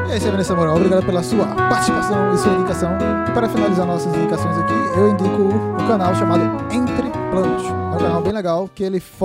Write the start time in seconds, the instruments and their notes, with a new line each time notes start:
Already playing: steel-string acoustic guitar F#2
0.20 steel-string acoustic guitar F#3 B3 D#4, flugelhorn B4
0.46 steel-string acoustic guitar E2, flugelhorn C#5
0.75 steel-string acoustic guitar G#3 B3 E4
1.01 steel-string acoustic guitar B2
1.31 steel-string acoustic guitar G#3 B3 E4, flugelhorn E4
1.56 steel-string acoustic guitar B2, flugelhorn F#4
1.87 steel-string acoustic guitar F#3 B3 E4, flugelhorn F#4
2.11 steel-string acoustic guitar B2, flugelhorn G#4
2.40 flugelhorn F#4
2.44 steel-string acoustic guitar F#3 B3 D#4
2.68 steel-string acoustic guitar E2, flugelhorn E4
3.00 steel-string acoustic guitar G#3 B3 E4
3.26 steel-string acoustic guitar B2
3.54 steel-string acoustic guitar G#3 B3 E4, flugelhorn F#4
3.79 steel-string acoustic guitar C#3, flugelhorn G#4
4.13 steel-string acoustic guitar G#3 C#4 E4
4.36 steel-string acoustic guitar G#2, flugelhorn C#5
4.68 steel-string acoustic guitar G#3 C#4 E4
4.90 steel-string acoustic guitar G#2, flugelhorn C5
5.19 flugelhorn G#4
5.24 steel-string acoustic guitar G#3 C4 D#4
5.44 flugelhorn G#4
5.50 steel-string acoustic guitar G#2
5.73 flugelhorn F#4
5.79 steel-string acoustic guitar G#3 C4 D#4
5.98 flugelhorn E4
6.05 steel-string acoustic guitar A2
6.34 steel-string acoustic guitar A3 B3 E4
6.54 flugelhorn C#4
6.59 steel-string acoustic guitar E2
6.87 steel-string acoustic guitar A3 B3 E4
7.08 flugelhorn D#4
7.14 steel-string acoustic guitar B2
7.39 flugelhorn F#4
7.44 steel-string acoustic guitar F#3 B3 D#4
7.63 flugelhorn F#4
7.68 steel-string acoustic guitar F#2
7.95 flugelhorn G#4
7.99 steel-string acoustic guitar F#3 B3 D#4
8.19 flugelhorn A4
8.25 steel-string acoustic guitar F#2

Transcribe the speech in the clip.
É isso Vanessa Moura. Obrigado pela sua participação e sua indicação. E para finalizar nossas indicações aqui, eu indico um canal chamado Entre Planos. É um canal bem legal que ele,